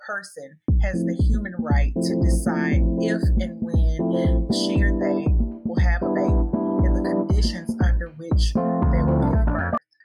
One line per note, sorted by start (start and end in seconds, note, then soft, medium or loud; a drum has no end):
0.68 kick loud
0.93 1.10 F3 medium
0.93 1.10 A3 medium
0.93 1.10 C4 medium
0.93 1.10 E4 medium
0.93 open hi-hat medium
1.19 kick loud
1.34 high conga medium
1.45 open hi-hat medium
1.59 high conga medium
1.70 kick loud
1.95 2.06 F3 medium
1.95 2.07 A3 medium
1.95 2.07 C4 medium
1.95 2.07 E4 loud
1.95 open hi-hat medium
2.10 2.33 F3 medium
2.10 2.33 A3 medium
2.10 2.33 C4 medium
2.10 2.33 E4 medium
2.21 kick medium
2.46 2.94 F3 medium
2.46 2.95 A3 medium
2.46 2.95 C4 medium
2.46 2.95 E4 medium
2.46 open hi-hat medium
2.46 high conga medium
2.72 kick loud
2.97 3.13 F3 medium
2.97 3.13 A3 medium
2.97 3.13 C4 medium
2.97 3.14 E4 medium
2.97 open hi-hat medium
3.23 kick loud
3.37 high conga medium
3.48 open hi-hat loud
3.62 high conga medium
3.74 kick loud
3.99 4.10 F3 medium
3.99 4.10 A3 medium
3.99 4.10 C4 medium
3.99 4.10 E4 medium
3.99 open hi-hat medium
4.13 4.36 F3 medium
4.13 4.37 A3 medium
4.13 4.37 C4 medium
4.13 4.37 E4 medium
4.25 kick loud
4.25 open hi-hat medium
4.49 4.98 G3 medium
4.49 4.98 B3 medium
4.49 4.98 D4 medium
4.49 4.98 E4 medium
4.49 open hi-hat loud
4.49 high conga medium
4.75 kick loud
5.00 5.17 G3 medium
5.00 5.17 B3 medium
5.00 5.17 D4 medium
5.00 5.17 E4 medium
5.00 open hi-hat loud
5.26 kick loud
5.40 high conga medium
5.52 open hi-hat loud
5.65 high conga medium
5.77 kick loud
6.02 6.13 G3 medium
6.02 6.13 B3 medium
6.02 6.13 D4 medium
6.02 6.13 E4 medium
6.02 open hi-hat medium
6.16 6.40 G3 medium
6.16 6.40 B3 medium
6.16 6.40 D4 medium
6.16 6.40 E4 medium
6.28 kick loud
6.53 7.01 G3 medium
6.53 7.01 B3 medium
6.53 7.02 D4 medium
6.53 7.02 E4 medium
6.53 open hi-hat loud
6.53 high conga medium
6.79 kick loud
7.04 7.20 G3 medium
7.04 7.20 B3 medium
7.04 7.20 D4 medium
7.04 7.21 E4 medium
7.04 open hi-hat medium
7.30 kick loud
7.44 high conga medium
7.55 open hi-hat loud
7.69 high conga medium
7.80 kick loud
8.06 open hi-hat medium
8.31 kick loud
8.31 open hi-hat medium
8.55 9.05 F3 medium
8.55 9.05 A3 medium
8.55 9.05 C4 medium
8.55 9.05 F4 medium
8.55 open hi-hat medium
8.55 high conga medium
8.82 9.22 D2 medium
8.82 kick loud
9.07 9.23 F3 medium
9.07 9.23 A3 medium
9.07 9.23 C4 medium
9.07 9.24 E4 medium
9.07 open hi-hat medium
9.22 9.30 C2 medium
9.22 9.28 D4 medium
9.33 9.40 A3 medium
9.33 kick loud
9.47 9.55 A1 medium
9.47 9.56 D4 medium
9.47 high conga medium
9.58 9.68 F2 medium
9.58 open hi-hat loud
9.73 9.78 D5 medium
9.73 high conga medium